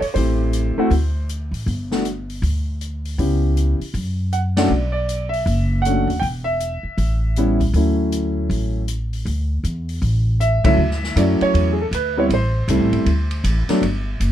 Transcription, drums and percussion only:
0.02 open hi-hat
0.15 kick, open hi-hat
0.53 closed hi-hat
0.91 kick, open hi-hat
1.29 closed hi-hat
1.54 open hi-hat
1.67 kick, open hi-hat
1.91 snare
2.05 closed hi-hat
2.30 open hi-hat
2.43 kick, open hi-hat
2.81 closed hi-hat
3.05 open hi-hat
3.19 kick, open hi-hat
3.57 closed hi-hat
3.81 open hi-hat
3.94 kick, open hi-hat
4.33 closed hi-hat
4.57 snare, ride
5.09 closed hi-hat
5.33 open hi-hat
5.46 kick, open hi-hat
5.85 closed hi-hat
6.10 open hi-hat
6.22 kick, open hi-hat
6.60 closed hi-hat
6.98 kick, open hi-hat
7.36 closed hi-hat
7.60 kick, open hi-hat
7.74 kick, open hi-hat
8.12 closed hi-hat
8.50 kick, open hi-hat
8.88 closed hi-hat
9.13 open hi-hat
9.26 kick, open hi-hat
9.64 closed hi-hat
9.89 open hi-hat
10.02 kick, open hi-hat
10.41 closed hi-hat
10.65 kick, ride
10.91 snare
11.04 snare
11.16 kick, hi-hat pedal, ride
11.41 ride
11.54 kick, ride
11.92 kick, hi-hat pedal, ride
12.30 kick, ride
12.68 kick, hi-hat pedal, ride
12.93 ride
13.06 kick, ride
13.31 ride
13.44 kick, hi-hat pedal, ride
13.69 snare, ride
13.82 kick, ride
14.20 kick, hi-hat pedal, ride

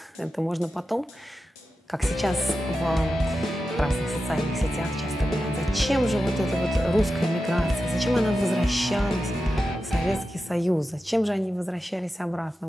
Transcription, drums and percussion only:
0.15 closed hi-hat
0.61 closed hi-hat
1.09 closed hi-hat
1.56 closed hi-hat
2.03 kick, closed hi-hat
2.26 closed hi-hat
2.38 snare
2.49 snare, closed hi-hat
2.73 closed hi-hat
2.96 kick, closed hi-hat
3.20 kick, closed hi-hat
3.43 snare, closed hi-hat
3.67 closed hi-hat
3.79 kick
3.90 kick, closed hi-hat
4.14 closed hi-hat
4.38 snare, closed hi-hat
4.61 kick, closed hi-hat
4.84 closed hi-hat
5.08 closed hi-hat
5.20 kick
5.32 snare, closed hi-hat
5.55 closed hi-hat
5.68 kick
5.79 kick, closed hi-hat
6.03 closed hi-hat
6.27 snare, closed hi-hat
6.51 closed hi-hat
6.64 snare
6.75 kick, closed hi-hat
6.98 kick, closed hi-hat
7.22 snare, closed hi-hat
7.46 closed hi-hat
7.58 kick
7.70 kick, closed hi-hat
7.93 closed hi-hat
8.05 snare
8.16 snare, closed hi-hat
8.39 closed hi-hat
8.51 snare
8.63 kick, closed hi-hat
8.87 closed hi-hat
8.99 kick
9.11 snare, closed hi-hat
9.34 closed hi-hat
9.46 kick
9.58 kick, snare
9.93 kick, crash

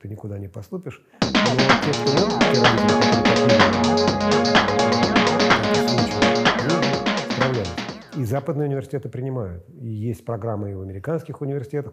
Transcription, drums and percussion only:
1.22 kick, closed hi-hat, tambourine
1.35 snare, closed hi-hat, tambourine
1.46 cross-stick, open hi-hat
1.59 snare, closed hi-hat, tambourine
1.69 kick, clap, closed hi-hat, tambourine
1.82 snare, closed hi-hat, tambourine
1.93 open hi-hat
2.07 tambourine
2.17 kick, cross-stick, closed hi-hat, tambourine
2.30 closed hi-hat, tambourine
2.41 snare, open hi-hat
2.54 tambourine
2.65 kick, clap, closed hi-hat, tambourine
2.78 cross-stick, closed hi-hat, tambourine
2.89 open hi-hat
3.01 cross-stick, snare, closed hi-hat, tambourine
3.12 kick, closed hi-hat, tambourine
3.25 snare, closed hi-hat, tambourine
3.36 cross-stick, open hi-hat
3.49 snare, closed hi-hat, tambourine
3.60 kick, clap, closed hi-hat, tambourine
3.73 snare, closed hi-hat, tambourine
3.84 open hi-hat
3.97 tambourine
4.08 kick, cross-stick, closed hi-hat, tambourine
4.21 closed hi-hat, tambourine
4.31 open hi-hat
4.45 tambourine
4.55 kick, clap, closed hi-hat, tambourine
4.68 cross-stick, closed hi-hat, tambourine
4.79 open hi-hat
4.92 cross-stick, closed hi-hat, tambourine
5.03 kick, closed hi-hat, tambourine
5.16 snare, closed hi-hat, tambourine
5.27 cross-stick, open hi-hat
5.40 snare, closed hi-hat, tambourine
5.50 kick, clap, closed hi-hat, tambourine
5.63 snare, closed hi-hat, tambourine
5.74 open hi-hat
5.88 tambourine
5.98 kick, cross-stick, closed hi-hat, tambourine
6.11 closed hi-hat, tambourine
6.22 snare, open hi-hat
6.35 tambourine
6.46 kick, clap, closed hi-hat, tambourine
6.59 cross-stick, closed hi-hat, tambourine
6.70 open hi-hat
6.82 cross-stick, snare, closed hi-hat, tambourine
6.93 kick, closed hi-hat, tambourine
7.06 snare, clap, closed hi-hat, tambourine
7.17 cross-stick, open hi-hat
7.30 snare, tambourine
7.41 kick, cross-stick, clap, closed hi-hat, tambourine
7.54 snare, closed hi-hat, tambourine
7.65 open hi-hat
7.78 snare, tambourine
7.89 kick, cross-stick, closed hi-hat, tambourine
8.01 closed hi-hat, tambourine
8.12 open hi-hat
8.26 tambourine
8.36 kick, clap, closed hi-hat, tambourine
8.49 cross-stick, closed hi-hat, tambourine
8.60 open hi-hat
8.73 cross-stick, closed hi-hat, tambourine

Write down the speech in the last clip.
Ты никуда не поступишь. Но те, кто мог, те родители, которые копили на, это, на этот случай деньги, справлялись. И западные университеты принимают. И есть программы и в американских университетах.